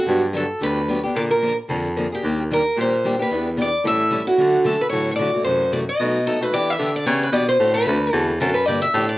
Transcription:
Already playing: F#4
0.07 G2 D3 F#3 B3 D4 G4
0.33 D3 F#3 B3 D4 G4 A4
0.60 D2 D3 F#3 B3 D4 G4 B4
0.88 D3 F#3 B3 D4 G4
1.03 B3 D4 G4
1.15 A#2 D3 F3 A#3 D4 G#4 D5
1.31 A#4
1.41 D3 F3 A#3 D4 G#4
1.68 F2 D3 F3 A#3 D4 G#4
1.96 D3 F3 A#3 D4 G#4
2.12 A#3 D4 G4 G#4
2.23 D#2 D#3 G3 A#3 D4 G4
2.51 D#3 G3 A#3 D4 G4 A#4
2.76 A#2 D#3 G3 A#3 D4 G4
2.81 C5
3.04 D#3 G3 A#3 D4 G4
3.19 A#3 D4 G4 B4
3.30 E2 E3 B3 D4 G4
3.57 E3 B3 D4 G4
3.62 D5
3.84 A2 E3 G3 C#4 E4 A4 E5
4.11 E3 G3 C#4 E4 A4
4.25 C#4 E4 F#4 A4
4.37 D3 F#3 A3 C#4 F#4
4.64 D3 F#3 A3 C#4 F#4 A4
4.81 B4
4.89 A2 D3 F#3 A3 C#4 F#4 C#5
5.11 C#5
5.16 D3 F#3 D5
5.20 A3 C#4 F#4
5.34 A3 C#4 F#4
5.44 F#2 C3 E3 A3 E4 F#4 C5
5.72 C3 E3 A3 E4 F#4 D5
5.89 D#5
6.00 B2 F#3 A3 D#4 F#4
6.26 B2 F#3 A3 D#4 F#4 A4
6.41 A3 D#4 F#4 B4
6.53 E3 B3 D4 G4 D5
6.70 E5
6.79 D3 E3 B3 D4 G4
6.96 D5
7.05 C#3 E3 B3 D4 G4 C#5
7.23 B4
7.32 B2 E3 B3 D4 G4 D5
7.49 C5
7.59 A2 D3 A3 C4 F#4 A4
7.74 B4
7.85 D2 D3 A3 C4 F#4 A4
8.12 E2 D3 A3 C4 F#4 A4
8.40 F#2 D3 A3 C4 F#4 A4
8.54 B4
8.66 G2 D3 F3 A#3 D4 G4 D5
8.82 E5
8.94 A2 D3 F3 A#3 D4 G4
9.09 D5

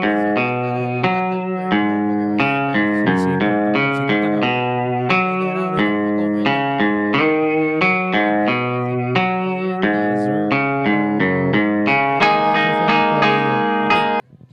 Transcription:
0.03 G#2
0.37 B2
1.04 F#3
1.72 G#2
2.40 C#3
2.74 G#2
3.07 F#2
3.41 G#2
3.75 C#3
4.09 G#2
4.43 B2
5.10 F#3
5.79 G#2
6.46 C#3
6.80 G#2
7.14 D#3
7.81 F#3
8.14 G#2
8.48 B2
9.16 F#3
9.83 G#2
10.52 C#3
10.86 G#2
11.20 F#2
11.54 G#2
11.87 C#3
12.20 G#3 A#3 D#4 G#4
12.54 A#3 D#4 G#4
12.88 G#3 A#3 D#4 G#4
13.22 G#3 A#3 D#4 G#4
13.90 A#3 D#4 G#4

